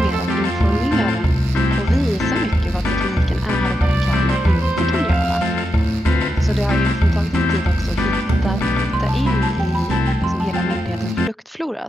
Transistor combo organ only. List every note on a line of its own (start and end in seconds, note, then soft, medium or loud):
0.28 0.50 C4 medium
0.28 0.50 F4 medium
0.28 0.50 A4 medium
0.91 1.14 C4 medium
0.91 1.14 F4 medium
0.91 1.14 A4 medium
1.55 1.78 C4 medium
1.55 1.78 E4 medium
1.55 1.78 G4 medium
2.20 2.43 C4 medium
2.20 2.43 E4 medium
2.20 2.43 A4 medium
2.85 3.07 B3 medium
2.85 3.07 D4 medium
2.85 3.08 G4 medium
3.49 3.71 B3 medium
3.49 3.71 D4 medium
3.49 3.71 G4 medium
4.13 4.35 C4 medium
4.13 4.36 E4 medium
4.13 4.36 G4 medium
4.77 5.00 C4 medium
4.77 5.00 E4 medium
4.77 5.00 G4 medium
5.41 5.64 C4 medium
5.41 5.64 F4 medium
5.41 5.64 A4 medium
6.05 6.28 C4 medium
6.05 6.28 F4 medium
6.05 6.28 B4 medium
6.70 6.92 C4 medium
6.70 6.92 E4 medium
6.70 6.93 G4 medium
7.34 7.56 C4 medium
7.34 7.57 E4 medium
7.34 7.57 G4 medium
7.98 8.20 B3 medium
7.98 8.20 D4 medium
7.98 8.21 G4 medium
8.61 8.84 B3 medium
8.61 8.84 D4 medium
8.61 8.84 G4 medium
9.26 9.48 C4 medium
9.26 9.49 E4 medium
9.26 9.48 G4 medium
9.90 10.12 C4 medium
9.90 10.12 E4 medium
9.90 10.13 A4 medium
10.53 10.76 C4 medium
10.53 10.76 F4 medium
10.53 10.76 A4 medium
11.17 11.28 C4 medium
11.17 11.28 F4 medium
11.17 11.28 A4 medium